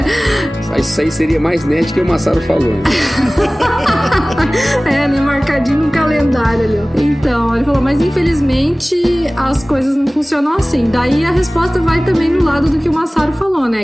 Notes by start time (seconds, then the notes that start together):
Already playing: D3 A3 C#4 F#4 E5
0.00 D2, kick, maracas
0.09 D5
0.22 A1 C#5, closed hi-hat
0.26 A2 E3 G#3 C#4 E4, kick, maracas
0.52 A1 C#4 E4, maracas
0.56 G#3
0.67 maracas
0.77 A1 E3 G#3 C#4, kick, snare, closed hi-hat, maracas
0.82 E4
1.04 A1 G#3 C#4 E4, maracas
1.17 snare
1.29 A1, kick, closed hi-hat, maracas
1.56 A1 G#3 C#4 E4, maracas
1.71 maracas
1.81 A1 A2 E3 G#3 C#4 E4, snare, closed hi-hat, maracas
2.07 A1, kick, maracas
2.33 E1 E2 B2 E3 B3 E4 F#4, kick, closed hi-hat, maracas
2.59 E1 B3 E4 F#4, maracas
2.63 E3
2.74 maracas
2.85 E1 E3 B3 E4 D5, kick, snare, closed hi-hat, maracas
2.89 F#4
3.00 E5
3.11 E1 B3 E4 F#4 F#5, maracas
3.16 E3
3.26 D5
3.36 D2, kick, closed hi-hat, maracas
3.51 E5
3.62 E1 E3 B3 E4 F#4 F#5, maracas
3.76 maracas
3.88 E2 B2 E3 B3 E4 F#4 E5, snare, closed hi-hat, maracas
4.02 F#5
4.13 E1 G#5, kick, maracas
4.27 F#5
4.38 A1 A2 E3 A3 C#4 G#5, kick, closed hi-hat, maracas
4.43 G#4
4.51 A5
4.66 A1 A3 C#4 G#4 G#5, maracas
4.77 F#5, snare, maracas
4.90 A1 E3 A3 C#4 G#4 E5, snare, closed hi-hat, maracas
5.04 F#5
5.16 A1 A3 C#4 G#4 E5, maracas
5.28 D5, snare, maracas
5.42 A1, kick, snare, maracas
5.55 E5
5.68 A1 A3 C#4 G#4 D5, high tom, maracas
5.80 C#5, high tom, maracas
5.93 A1 A2 E3 A3 C#4 G#4, mid tom, maracas
6.08 B4
6.19 D#2, floor tom, maracas
6.32 floor tom, maracas
6.45 E1 E2 E3, kick, crash
6.71 ride
6.97 D2 D3 D4, snare, ride
7.10 snare
7.22 A#1 A#2 A#3, kick, ride
7.48 ride
7.74 B1 B2 B3, kick, ride
8.00 D2 D3 D4, snare, ride
8.26 E1 E2 E3, kick, ride
8.52 E1 E2, kick, ride
8.77 ride
9.04 A#1 A#2 A#3, snare, ride
9.30 ride
9.55 kick, ride
9.81 ride
10.07 snare, ride
10.33 ride
10.58 E1 E2 E3, kick, ride, maracas
10.73 maracas
10.85 ride
11.11 D2 D3 D4, snare, ride, maracas
11.24 snare, maracas
11.36 A#1 A#2 A#3, kick, ride, maracas
11.52 maracas
11.63 ride, maracas
11.88 B1 B2 B3, kick, ride
12.14 D2 D3 D4, snare, ride, maracas
12.29 maracas
12.40 E1 E2 E3, kick, ride, maracas
12.66 E1 E2, kick, ride, maracas
12.92 ride, maracas
13.05 snare, maracas
13.17 A#1 A#2 A#3, snare, ride, maracas
13.31 snare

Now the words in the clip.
Isso aí seria mais net que o Massaro falou, né? é, né? Marcadinho no calendário ali, ó. Então, ele falou, mas infelizmente as coisas não funcionam assim. Daí a resposta vai também no lado do que o Massaro falou, né?